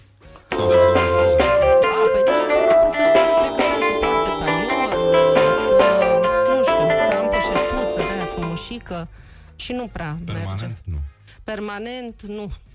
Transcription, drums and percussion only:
0.52 kick, closed hi-hat
0.74 closed hi-hat
0.95 snare, closed hi-hat
1.18 snare, closed hi-hat
1.40 snare, closed hi-hat
1.61 closed hi-hat
1.83 closed hi-hat
2.05 closed hi-hat
2.27 closed hi-hat
2.49 closed hi-hat
2.70 kick, closed hi-hat
2.93 closed hi-hat
3.15 snare, closed hi-hat
3.37 snare, closed hi-hat
3.59 snare, closed hi-hat
3.81 closed hi-hat
4.03 closed hi-hat
4.25 closed hi-hat
4.48 closed hi-hat
4.70 closed hi-hat
4.92 kick, closed hi-hat
5.14 closed hi-hat
5.36 snare, closed hi-hat
5.58 snare, closed hi-hat
5.80 snare, closed hi-hat
6.02 closed hi-hat
6.24 closed hi-hat
6.45 closed hi-hat
6.67 closed hi-hat
6.90 closed hi-hat
7.12 kick, closed hi-hat
7.34 closed hi-hat
7.55 snare, closed hi-hat
7.78 closed hi-hat
7.99 snare, closed hi-hat
8.21 kick, closed hi-hat
8.43 kick, closed hi-hat
8.64 closed hi-hat
8.87 snare, closed hi-hat
9.09 closed hi-hat

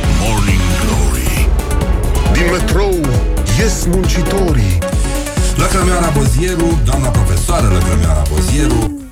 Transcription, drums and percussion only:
0.04 kick, closed hi-hat
0.15 snare
0.26 closed hi-hat, open hi-hat
0.37 closed hi-hat
0.48 kick, snare, closed hi-hat
0.70 closed hi-hat, open hi-hat
0.82 closed hi-hat
0.92 kick, closed hi-hat
1.04 closed hi-hat
1.14 closed hi-hat, open hi-hat
1.26 closed hi-hat
1.37 kick, snare, closed hi-hat
1.59 snare, closed hi-hat, open hi-hat
1.70 closed hi-hat
1.81 kick, closed hi-hat
1.93 closed hi-hat
2.03 closed hi-hat, open hi-hat
2.15 snare, closed hi-hat
2.25 kick, snare, closed hi-hat
2.48 open hi-hat
2.60 closed hi-hat
2.70 kick, closed hi-hat
2.92 closed hi-hat, open hi-hat
3.04 closed hi-hat
3.14 kick, snare, closed hi-hat
3.37 closed hi-hat, open hi-hat
3.49 closed hi-hat
3.59 kick, closed hi-hat
3.71 snare
3.81 closed hi-hat, open hi-hat
3.93 closed hi-hat
4.04 kick, snare, closed hi-hat
4.26 closed hi-hat, open hi-hat
4.38 closed hi-hat
4.48 kick, closed hi-hat
4.60 closed hi-hat
4.70 closed hi-hat, open hi-hat
4.82 closed hi-hat
4.92 kick, snare, closed hi-hat
5.15 snare, closed hi-hat, open hi-hat
5.26 closed hi-hat
5.37 kick, closed hi-hat, ride
5.48 closed hi-hat
5.59 closed hi-hat, open hi-hat, ride
5.71 snare, closed hi-hat
5.81 kick, snare, closed hi-hat, ride
6.04 open hi-hat, ride
6.15 closed hi-hat
6.26 kick, closed hi-hat, ride
6.48 closed hi-hat, open hi-hat, ride
6.60 closed hi-hat
6.70 kick, snare, closed hi-hat, ride
6.92 closed hi-hat, open hi-hat, ride
7.04 closed hi-hat
7.15 kick, closed hi-hat, ride
7.26 snare
7.37 closed hi-hat, open hi-hat, ride
7.48 closed hi-hat
7.58 kick, snare, closed hi-hat, ride
7.80 closed hi-hat, open hi-hat, ride
7.93 closed hi-hat
8.04 kick, closed hi-hat, ride
8.15 closed hi-hat
8.26 closed hi-hat, open hi-hat, ride
8.37 closed hi-hat
8.48 kick, snare, closed hi-hat, ride
8.70 snare, closed hi-hat, open hi-hat, ride
8.82 closed hi-hat

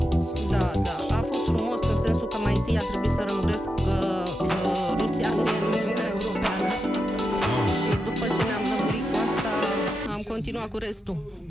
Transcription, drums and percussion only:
0.01 closed hi-hat
0.12 closed hi-hat
0.36 open hi-hat
0.50 closed hi-hat
0.61 closed hi-hat
0.74 closed hi-hat
0.85 open hi-hat
0.99 closed hi-hat
1.09 closed hi-hat
1.34 open hi-hat
1.48 closed hi-hat
1.58 closed hi-hat
1.83 open hi-hat
1.97 closed hi-hat
2.07 closed hi-hat
2.31 open hi-hat
2.45 closed hi-hat
2.56 closed hi-hat
2.70 closed hi-hat
2.80 open hi-hat
2.94 closed hi-hat
3.05 closed hi-hat
3.29 open hi-hat
3.43 closed hi-hat
3.53 closed hi-hat
3.78 open hi-hat
3.92 closed hi-hat
4.02 closed hi-hat, shaker
4.27 open hi-hat, shaker
4.40 closed hi-hat, shaker
4.51 clap, closed hi-hat, shaker
4.65 closed hi-hat
4.75 open hi-hat, shaker
4.89 closed hi-hat, shaker
5.00 closed hi-hat, shaker
5.13 closed hi-hat
5.24 open hi-hat, shaker
5.38 shaker
5.48 clap, closed hi-hat, shaker
5.73 open hi-hat, shaker
5.87 shaker
5.97 closed hi-hat, shaker
6.11 shaker
6.21 open hi-hat, shaker
6.35 closed hi-hat, shaker
6.45 clap, closed hi-hat, shaker
6.59 closed hi-hat
6.70 clap, open hi-hat, shaker
6.84 closed hi-hat, shaker
6.94 closed hi-hat, shaker
7.08 closed hi-hat
7.19 open hi-hat, shaker
7.33 shaker
7.43 clap, closed hi-hat, shaker
7.57 shaker
7.67 open hi-hat, shaker
7.82 shaker
7.91 kick, closed hi-hat, shaker
7.92 shaker
8.06 shaker
8.16 open hi-hat, shaker
8.30 closed hi-hat, shaker
8.40 kick, clap, closed hi-hat, shaker
8.55 closed hi-hat, shaker
8.65 open hi-hat, shaker
8.79 closed hi-hat, shaker
8.90 kick, closed hi-hat, shaker
9.03 closed hi-hat, shaker
9.14 open hi-hat, shaker
9.28 shaker
9.38 kick, clap, closed hi-hat, shaker
9.52 shaker
9.63 open hi-hat, shaker
9.76 shaker
9.87 kick, closed hi-hat, shaker
10.01 closed hi-hat, shaker

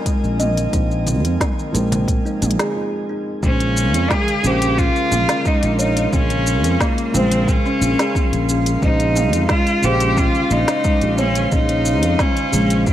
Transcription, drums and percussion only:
0.06 kick, closed hi-hat, shaker
0.24 shaker
0.40 closed hi-hat, mid tom, shaker
0.57 closed hi-hat, shaker
0.73 kick, closed hi-hat, shaker
0.91 shaker
1.07 closed hi-hat, frame drum, shaker
1.25 closed hi-hat, shaker
1.41 kick, snare, closed hi-hat, mid tom, shaker
1.59 shaker
1.75 closed hi-hat, shaker
1.92 closed hi-hat, frame drum, shaker
2.08 kick, closed hi-hat, shaker
2.26 shaker
2.42 closed hi-hat, mid tom, shaker
2.51 closed hi-hat
2.59 snare, closed hi-hat, shaker
3.43 kick, shaker
3.60 closed hi-hat, shaker
3.77 shaker
3.94 closed hi-hat, shaker
4.10 kick, snare, mid tom, shaker
4.28 closed hi-hat, shaker
4.44 shaker
4.62 closed hi-hat, shaker
4.78 kick, shaker
4.96 shaker
5.11 mid tom, shaker
5.29 snare, closed hi-hat, shaker
5.45 kick, shaker
5.63 closed hi-hat, shaker
5.79 shaker
5.97 closed hi-hat, shaker
6.13 kick, mid tom, shaker
6.30 closed hi-hat, shaker
6.47 shaker
6.64 closed hi-hat, shaker
6.80 kick, snare, shaker
6.98 closed hi-hat, shaker
7.14 mid tom, shaker
7.32 closed hi-hat, shaker
7.48 kick, shaker
7.66 shaker
7.82 shaker
7.99 snare, closed hi-hat, shaker
8.15 kick, mid tom, shaker
8.33 closed hi-hat, shaker
8.49 shaker
8.66 closed hi-hat, shaker
8.82 kick, shaker
9.00 closed hi-hat, shaker
9.16 mid tom, shaker
9.33 closed hi-hat, shaker
9.49 kick, snare, shaker
9.67 closed hi-hat, shaker
9.83 shaker
10.00 closed hi-hat, shaker
10.17 kick, mid tom, shaker
10.35 shaker
10.51 shaker
10.68 snare, closed hi-hat, shaker
10.84 kick, shaker
11.01 closed hi-hat, shaker
11.18 mid tom, shaker
11.35 closed hi-hat, shaker
11.52 kick, shaker
11.69 closed hi-hat, shaker
11.85 shaker
12.03 closed hi-hat, shaker
12.19 kick, snare, mid tom, shaker
12.37 closed hi-hat, shaker
12.53 shaker
12.70 closed hi-hat, shaker
12.87 kick, shaker

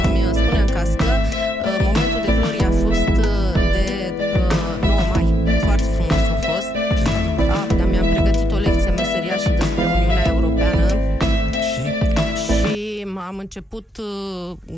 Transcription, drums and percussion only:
0.04 kick, closed hi-hat
0.52 kick
0.68 closed hi-hat
1.00 kick, snare
1.32 closed hi-hat
1.80 kick
1.96 snare, closed hi-hat
2.44 snare
2.60 kick, closed hi-hat
3.08 kick
3.23 cross-stick, closed hi-hat
3.55 kick
3.87 closed hi-hat
4.35 kick
4.51 cross-stick, snare, closed hi-hat
4.83 kick
4.99 snare
5.15 kick, closed hi-hat
5.63 kick
5.79 closed hi-hat
6.11 kick, snare
6.43 closed hi-hat
6.91 kick
7.06 snare, closed hi-hat
7.54 snare
7.70 kick, closed hi-hat
8.18 kick
8.34 closed hi-hat
8.66 kick
8.98 closed hi-hat
9.46 kick
9.61 snare, closed hi-hat
10.26 kick, closed hi-hat
10.73 kick
10.89 closed hi-hat
11.21 kick, snare
11.53 closed hi-hat
12.01 kick
12.17 snare, closed hi-hat
12.65 snare

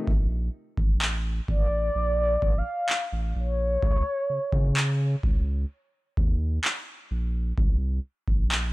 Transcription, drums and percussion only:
0.07 kick
0.77 kick
1.02 clap
1.48 kick
2.42 kick
2.89 clap
3.83 kick
4.52 kick
4.77 clap
5.23 kick
6.17 kick
6.64 clap
7.58 kick
8.28 kick
8.52 clap

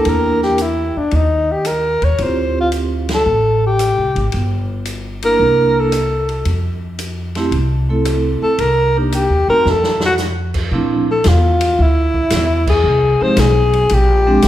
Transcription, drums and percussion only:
0.05 ride
0.42 snare
0.58 hi-hat pedal, ride
1.11 ride
1.65 cross-stick, hi-hat pedal, ride
2.02 ride
2.18 ride
2.72 hi-hat pedal, ride
3.09 snare, ride
3.79 cross-stick, hi-hat pedal, ride
4.16 ride
4.32 ride
4.85 hi-hat pedal, ride
5.22 ride
5.92 cross-stick, hi-hat pedal, ride
6.29 ride
6.45 ride
6.99 hi-hat pedal, ride
7.35 snare, ride
7.52 ride
8.05 cross-stick, hi-hat pedal, ride
8.59 ride
9.12 hi-hat pedal, ride
9.66 snare
9.83 snare
10.00 snare
10.18 snare, hi-hat pedal
10.54 kick, crash
11.24 snare, hi-hat pedal, ride
11.61 ride
12.14 kick
12.30 snare, hi-hat pedal, ride
12.67 kick, crash
13.37 snare, hi-hat pedal, ride
13.73 ride
13.89 ride
14.42 snare, hi-hat pedal, ride

